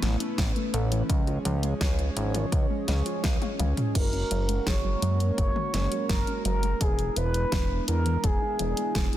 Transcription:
Already playing: A3 B3 C#4 E4 B4
0.02 A1 E3, snare, closed hi-hat
0.20 C#4, closed hi-hat
0.38 A1 E3, kick, snare, closed hi-hat
0.56 A3, closed hi-hat
0.74 A1 A4, closed hi-hat
0.92 E3, closed hi-hat
1.09 C#2 F3 G#3 G#4 C#5, kick, closed hi-hat
1.27 F4, closed hi-hat
1.45 C#2 F3, closed hi-hat
1.63 G#3, closed hi-hat
1.81 C#2 C#5, kick, snare, closed hi-hat
1.99 F3, closed hi-hat
2.17 G#1 F3, closed hi-hat
2.34 F4, closed hi-hat, mid tom
2.52 C#2 F3, kick, closed hi-hat
2.70 G#3
2.88 C#2 G#3, snare, closed hi-hat
3.06 F4, closed hi-hat
3.24 C#2 F3, kick, snare, closed hi-hat, high tom
3.42 F5, closed hi-hat, high tom
3.59 C#2 G#3, closed hi-hat, mid tom
3.77 C#4, closed hi-hat, mid tom
3.95 F#1 F#3 A#4, kick, closed hi-hat, crash
4.13 C#4, closed hi-hat
4.31 F#1 F#3, closed hi-hat
4.49 G#3, closed hi-hat
4.67 F#1 G#4 C#5, kick, snare, closed hi-hat
4.84 F#3
5.02 F#2 F#3, closed hi-hat
5.20 C#4, closed hi-hat
5.38 F#1 F#3 C#5, kick, closed hi-hat
5.56 G#3, mid tom
5.74 F#1 G#4, snare, closed hi-hat
5.92 F#3, closed hi-hat
6.09 F#1 F#3 A#4, kick, snare, closed hi-hat
6.27 C#4, closed hi-hat
6.45 F#1 F#3 A#4, closed hi-hat
6.63 G#3, closed hi-hat
6.81 E1 B3 D4 E4 G#4, kick, closed hi-hat
6.99 E3, closed hi-hat
7.16 E1 E3 B4, closed hi-hat
7.34 D4, closed hi-hat
7.52 E1 E3, kick, snare, closed hi-hat
7.70 G#3
7.88 E2 G#4 A#4, closed hi-hat
8.06 E3, closed hi-hat
8.24 E1 E3 G#4, kick, closed hi-hat
8.42 D4
8.59 E1 E3, closed hi-hat
8.77 G#3, closed hi-hat
8.95 E1 G#4, kick, snare, closed hi-hat
9.13 E3, closed hi-hat

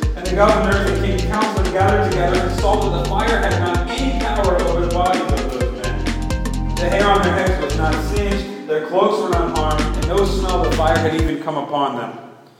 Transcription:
Already playing: G4
0.02 C4 D4 B4, kick, cross-stick, closed hi-hat, shekere
0.17 shekere
0.23 A1 B4, closed hi-hat, shekere
0.41 shekere
0.49 snare, shekere
0.54 D5
0.64 closed hi-hat, shekere
0.72 A1, kick, closed hi-hat, shekere
0.87 G5, cross-stick, snare, closed hi-hat, shekere
0.95 closed hi-hat, shekere
1.11 shekere
1.18 A1, closed hi-hat, shekere
1.34 cross-stick, closed hi-hat, shekere
1.42 snare, shekere
1.57 kick, closed hi-hat, shekere
1.65 snare, closed hi-hat, shekere
1.80 G2, closed hi-hat, shekere
1.88 A#3 F4 A#4 A5, kick, cross-stick, closed hi-hat, shekere
2.03 shekere
2.12 G1 A#4, closed hi-hat, shekere
2.20 A#3 A5
2.27 F5, shekere
2.35 snare, shekere
2.50 closed hi-hat, shekere
2.58 G1 A#4, kick, closed hi-hat, shekere
2.73 cross-stick, closed hi-hat, high conga, shekere
2.82 closed hi-hat, shekere
2.97 shekere
3.05 G1, cross-stick, closed hi-hat, shekere
3.20 D5, closed hi-hat, high conga, shekere
3.28 snare, shekere
3.43 closed hi-hat, shekere
3.51 G2 A#4, closed hi-hat, shekere
3.66 closed hi-hat, high conga, shekere
3.74 kick, cross-stick, closed hi-hat, shekere
3.90 A#4, shekere
3.98 G1, closed hi-hat, shekere
4.13 shekere
4.20 A4, snare, shekere
4.35 closed hi-hat, shekere
4.44 G1, kick, closed hi-hat, shekere
4.59 A4, cross-stick, snare, closed hi-hat, high conga, shekere
4.67 closed hi-hat, shekere
4.83 shekere
4.91 G1, closed hi-hat, shekere
5.06 A#4, cross-stick, closed hi-hat, shekere
5.14 snare, shekere
5.29 G1, kick, closed hi-hat, shekere
5.37 F1 G#3 D#4 G4 G#4, snare, closed hi-hat, high conga, shekere
5.52 closed hi-hat, shekere
5.59 G#3 C5 A#5, kick, cross-stick, closed hi-hat, shekere
5.70 G5
5.75 shekere
5.84 F1 C5, closed hi-hat, shekere
5.99 shekere
6.07 snare, shekere
6.22 closed hi-hat, shekere
6.30 F1 C5, kick, closed hi-hat, shekere
6.45 cross-stick, closed hi-hat, high conga, shekere
6.54 closed hi-hat, shekere
6.69 shekere
6.77 F1, cross-stick, closed hi-hat, shekere
6.92 F5, closed hi-hat, high conga, shekere
7.00 snare, shekere
7.15 closed hi-hat, shekere
7.23 F2 C5, closed hi-hat, shekere
7.38 closed hi-hat, high conga, shekere
7.46 B3 C4 D4, kick, cross-stick, closed hi-hat, shekere
7.62 C5, shekere
7.70 A1, closed hi-hat, shekere
7.85 shekere
7.93 B4, snare, shekere
8.08 closed hi-hat, shekere
8.16 A1, kick, closed hi-hat, shekere
8.31 C5, cross-stick, snare, closed hi-hat, high conga, shekere
9.33 A#3 C4 F4 A#4 A5, kick, cross-stick, closed hi-hat, shekere
9.48 high conga, shekere
9.55 G1 A#4, closed hi-hat, shekere
9.71 closed hi-hat, shekere
9.79 snare, shekere
9.94 closed hi-hat, shekere
10.02 G1 A#4, kick, closed hi-hat, shekere
10.18 cross-stick, closed hi-hat, shekere
10.25 closed hi-hat, shekere
10.41 shekere
10.49 G1, cross-stick, closed hi-hat, shekere
10.64 D5, shekere
10.72 snare, shekere
10.87 closed hi-hat, shekere
10.95 G2 A#4, closed hi-hat, high conga, shekere
11.11 high conga, shekere
11.18 kick, cross-stick, closed hi-hat, shekere

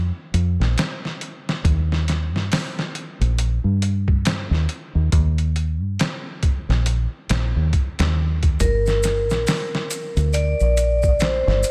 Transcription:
Already playing: F2
0.34 F2, closed hi-hat
0.60 A#1, snare
0.78 snare, closed hi-hat
1.05 snare
1.21 closed hi-hat
1.49 snare
1.64 D#2, kick, closed hi-hat
1.92 snare
2.08 snare, closed hi-hat
2.34 G2, snare
2.52 snare, open hi-hat
2.79 snare
2.95 closed hi-hat
3.21 A#1, closed hi-hat
3.38 closed hi-hat
3.64 G2
3.82 closed hi-hat
4.08 kick
4.25 snare, closed hi-hat
4.51 D#2, snare
4.69 closed hi-hat
4.95 D#2
5.12 D#2, kick, closed hi-hat
5.38 closed hi-hat
5.56 closed hi-hat
5.81 G2
5.99 snare, closed hi-hat
6.43 kick, closed hi-hat
6.69 A#1, snare
6.86 closed hi-hat
7.29 A#1, snare, closed hi-hat
7.56 D#2
7.73 kick, closed hi-hat
7.99 D#2, snare, closed hi-hat
8.43 kick, closed hi-hat
8.60 G1 A#4, kick, closed hi-hat, maracas
8.86 snare, maracas
9.03 snare, closed hi-hat, maracas
9.30 A#1, snare, maracas
9.47 snare, open hi-hat, maracas
9.75 snare
9.91 closed hi-hat, maracas
10.16 D2, closed hi-hat, maracas
10.33 D5, closed hi-hat, maracas
10.60 A#1, maracas
10.77 closed hi-hat, maracas
11.02 kick, maracas
11.19 C5, snare, closed hi-hat, maracas
11.47 G1, snare
11.63 closed hi-hat, maracas

